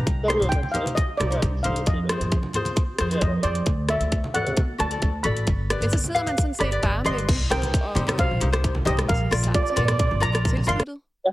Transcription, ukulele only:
\new Staff \with { instrumentName = "Ukulele" } { \time 4/4 \key c \minor \tempo 4 = 133 r8 <ees' g' c''>8 r8 <ees' g' c''>8 r8 <ees' g' c''>16 <ees' g' c''>8 r16 <ees' g' c''>8 | r8 <f' aes' c''>8 r8 <f' aes' c''>8 r8 <f' aes' c''>16 <f' aes' c''>8 r16 <f' aes' c''>8 | r8 <fis' a' d''>8 r8 <fis' a' d''>8 r8 <fis' a' d''>16 <fis' a' d''>8 r16 <fis' a' d''>8 | r8 <g' b' d''>8 r8 <g' b' f''>8 r8 <g' b' d''>16 <g' b' d''>8 r16 <g' b' d''>8 |
r8 <ees' g' c''>8 r8 <ees' g' c''>16 <ees' g' c''>8 r16 <ees' g' c''>16 <ees' g' c''>8 r16 <ees' g' c''>8 | r8 <f' bes' d''>8 r8 <f' bes' d''>16 <f' bes' d''>8 r16 <f' bes' d''>16 <f' bes' d''>8 r16 <f' bes' d''>8 | }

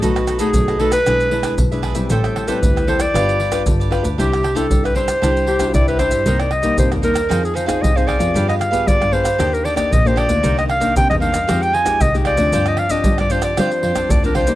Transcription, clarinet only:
\new Staff \with { instrumentName = "Clarinet" } { \time 4/4 \key c \major \tempo 4 = 115 fis'8. aes'8. a'16 b'4. r8. | a'8. b'8. c''16 d''4. r8. | g'8. a'8 b'16 c''4. d''16 b'16 c''8~ | \key c \minor c''16 d''16 ees''8 c''8 bes'8. aes'16 c''16 c''16 ees''16 c''16 d''8~ |
d''16 ees''16 f''8 d''8 c''8. bes'16 d''16 d''16 ees''16 c''16 d''8~ | d''16 ees''16 f''8 g''16 ees''16 f''8. g''16 aes''8 ees''16 r16 d''8~ | d''16 ees''16 f''16 ees''8 d''16 c''16 d''16 c''4 d''16 bes'16 c''8 | }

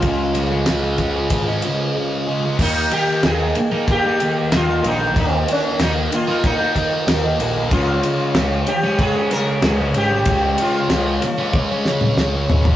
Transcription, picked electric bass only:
\new Staff \with { instrumentName = "Picked electric bass" } { \clef bass \time 4/4 \key ees \mixolydian \tempo 4 = 94 des,2 aes,,8 r4. | ees,8 r8 ees,8 r4. ees,8 bes,,8 | ees,8 r8 ees,8 r4. ees,8 bes,,8 | des,8 r8 des,8 r4. des,8 aes,,8 |
des,8 r8 des,8 r4. des,8 aes,,8 | }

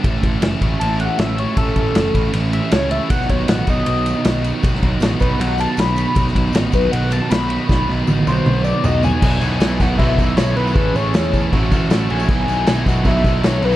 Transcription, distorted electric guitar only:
\new Staff \with { instrumentName = "Distorted electric guitar" } { \time 4/4 \key b \mixolydian \tempo 4 = 157 <a, e a cis' a'>2.~ <a, e a cis' a'>8 <a, e a cis' a'>8 | <a, e a cis' a'>2.~ <a, e a cis' a'>8 <a, e a cis' a'>8 | <b, fis b dis' fis'>2.~ <b, fis b dis' fis'>8 <b, fis b dis' fis'>8 | <b, fis b dis' fis'>2.~ <b, fis b dis' fis'>8 <b, fis b dis' fis'>8 |
<b, fis b dis' fis'>2.~ <b, fis b dis' fis'>8 <b, fis b dis' fis'>8 | <b, fis b dis' fis'>2.~ <b, fis b dis' fis'>8 <b, fis b dis' fis'>8 | <b, fis b dis' fis'>8 <b, fis b dis' fis'>8 <b, fis b dis' fis'>8 <b, fis b dis' fis'>8 <b, fis b dis' fis'>8 <b, fis b dis' fis'>8 <b, fis b dis' fis'>8 <b, fis b dis' fis'>8 | <a, e a cis' a'>8 <a, e a cis' a'>8 <a, e a cis' a'>8 <a, e a cis' a'>8 <a, e a cis' a'>8 <a, e a cis' a'>8 <a, e a cis' a'>8 <a, e a cis' a'>8 |
<b, fis b dis' fis'>8 <b, fis b dis' fis'>8 <fis b dis' fis'>8 <b, fis b dis' fis'>8 <b, fis b dis' fis'>8 <b, fis b dis' fis'>8 <b, fis b dis' fis'>8 <b, fis b dis' fis'>8 | }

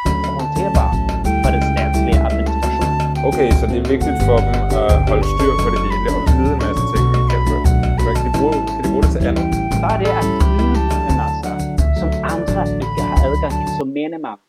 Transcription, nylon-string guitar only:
\new Staff \with { instrumentName = "Nylon-string guitar" } { \time 4/4 \key d \major \tempo 4 = 87 << { <fis a cis'>8 r16 <fis a cis'>8 <fis a cis'>8 <g a e'>4 <g a e'>8 <g a e'>8 <a c' fis'>16~ | <a c' fis'>8. <a c' fis'>8 <a c' fis'>8. <b d' g'>8 r16 <b d' g'>8 <b d' g'>8 <cis' d' a'>16~ | <cis' d' a'>8. <cis' d' a'>8. <cis' d' a'>8 <a d' fis'>8. <a d' fis'>8. <a d' fis'>8 | <g cis' e'>8. <g cis' e'>8 <g cis' e'>8. <g cis' e'>8. <g cis' e'>8 <g cis' e'>8 <fis a d'>16~ |
<fis a d'>8 <fis a d'>8 r16 <fis a d'>8. <fis a d'>8 r16 <fis a d'>8. <fis a d'>8 | } \\ { d4 a,4 cis4 cis4 | d4 a,4 g4 d4 | fis4 fis4 b,4 fis4 | a,4 e4 a,4 e4 |
d4 r4 d4 a,4 | } >> }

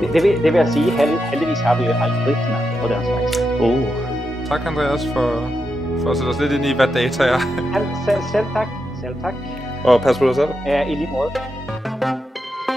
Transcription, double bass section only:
\new Staff \with { instrumentName = "Double bass section" } { \clef bass \time 6/8 \key b \major \tempo 4. = 40 ais,,4. ais,,4. | b,,4. b,,4. | e,,4. f,,4. | fis,,4. fis,,4. | }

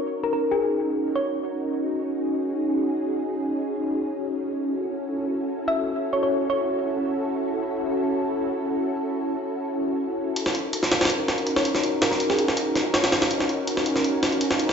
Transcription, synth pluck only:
\new Staff \with { instrumentName = "Synth pluck" } { \time 4/4 \key ees \minor \tempo 4 = 163 r8 bes'16 bes'16 r16 aes'8 r4 r16 des''4 | r1 | r1 | r2. r16 fes''8 r16 |
r8 des''16 des''16 r8 des''8. r4. r16 | r1 | r1 | r2. r16 des''8 r16 |
r8 bes'16 bes'16 r16 aes'8 r4 r16 des''4 | r1 | }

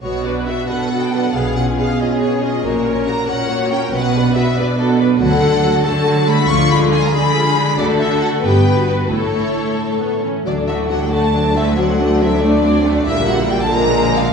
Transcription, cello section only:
\new Staff \with { instrumentName = "Cello section" } { \clef bass \time 6/8 \key b \minor \tempo 4. = 93 b,4. b,4. | b,4. b,4. | ais,4. ais,4. | b,4. b,4. |
\key d \major d4. d4. | d4. d4. | d4. g,4. | a,2~ a,8 r8 |
d,2.~ | d,2. | bes,2. | }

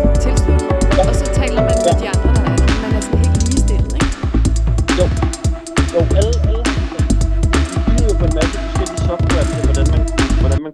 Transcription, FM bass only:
\new Staff \with { instrumentName = "FM bass" } { \clef bass \time 4/4 \key g \lydian \tempo 4 = 136 g,,4 d,16 r8 g,,16 g,,2 | r4 c,16 r8 c,16 g,,16 r8. e,4 | a,,4 e,,16 r8 a,,16 a,,4. r8 | r4 d,16 r8 d,8. a,,4 r8 |
g,,4 d,16 r8 g,,16 g,,2 | r4 c,16 r8 c,8. g,,8. g,,16 e,8 | }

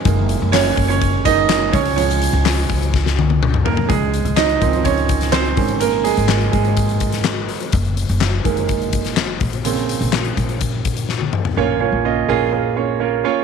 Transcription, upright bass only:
\new Staff \with { instrumentName = "Upright bass" } { \clef bass \time 4/4 \key des \major \tempo 4 = 125 ges,,8. ges,,8. ges,,2 des,8~ | des,8. des,8. des,2 r8 | des,8. des,8. des,2 aes,,8~ | aes,,8. aes,,8. aes,,2 r8 |
ges,,8. ges,,8. ges,,2 bes,,8~ | bes,,8. bes,,8. bes,,2 r8 | bes,,8. bes,,8. bes,,2 r8 | }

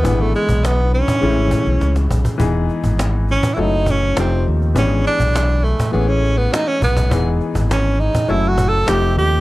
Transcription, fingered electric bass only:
\new Staff \with { instrumentName = "Fingered electric bass" } { \clef bass \time 4/4 \key e \major \tempo 4 = 102 gis,,8 r16 b,,4 r16 a,,16 gis,,16 r16 b,,16 cis,8 b,,16 r16 | e,,8 r16 gis,,4 r16 fis,,4 f,,8 ees,8 | gis,,8 r16 b,,4 r16 a,,4 r8 b,,8 | e,,8 r16 gis,,4 r16 fis,,4 f,,8 ees,8 | }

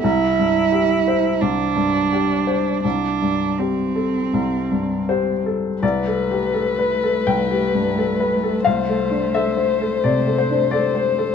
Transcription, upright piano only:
\new Staff \with { instrumentName = "Upright piano" } { \time 4/4 \key c \major \tempo 4 = 86 << { r1 | r2. c''4 | d''2 g''2 | f''4 e''4 d''8 c''8 d''4 | } \\ { c,8 g,8 g'8 c''8 c,8 g,8 g'8 c''8 | c,8 g,8 g'8 a'8 c,8 g,8 g'8 a'8 | \tuplet 3/2 { c,8 a'8 g'8 a'8 b'8 a'8 c,8 g'8 g,8 a'8 b'8 a'8 } | \tuplet 3/2 { c,8 a'8 d'8 a'8 c''8 a'8 c8 a'8 d'8 a'8 c''8 a'8 } | } >> }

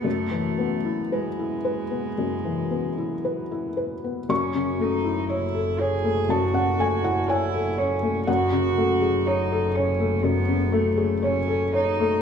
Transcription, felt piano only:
\new Staff \with { instrumentName = "Felt piano" } { \time 4/4 \key a \lydian \tempo 4 = 60 << { r1 | cis'''2 a''16 fis''16 gis''16 fis''16 gis''4 | fis''1 | } \\ { fis,16 e16 b16 e'16 b'16 e'16 b'16 b16 fis,16 e16 b16 e'16 b'16 e'16 b'16 b16 | fis,16 cis16 a16 e'16 cis''16 a'16 cis''16 a16 fis,16 cis16 a16 e'16 cis''16 a'16 cis''16 a16 | fis,16 cis16 a16 gis'16 cis''16 a'16 cis''16 a16 fis,16 cis16 a16 gis'16 cis''16 a'16 cis''16 a16 | } >> }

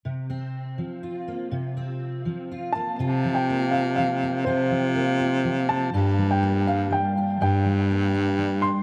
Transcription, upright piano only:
\new Staff \with { instrumentName = "Upright piano" } { \time 3/4 \key c \mixolydian \tempo 4 = 123 r2. | r2 r8 a''8~ | a''8. g''8. f''8 f''4 | c''4. r4 a''8~ |
a''8. g''8. f''8 g''4 | g''4. r4 c'''8 | }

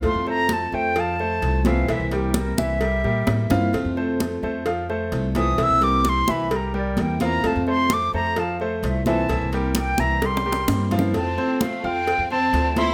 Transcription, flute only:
\new Staff \with { instrumentName = "Flute" } { \time 4/4 \key f \major \tempo 4 = 130 c'''8 bes''8 a''8 g''8 a''4. f''8 | e''8 g'8 bes'8 e''2~ e''8 | r2. r8 ees'''8 | e'''8 d'''8 c'''8 b''8 bes''8 d''8 g''8 bes''8 |
a''8 c'''8 d'''8 bes''8 a''8 c''8 e''8 a''8~ | a''8 r8 g''8 bes''8 c'''4. r8 | a''4 f''8 g''4 a''4 c'''8 | }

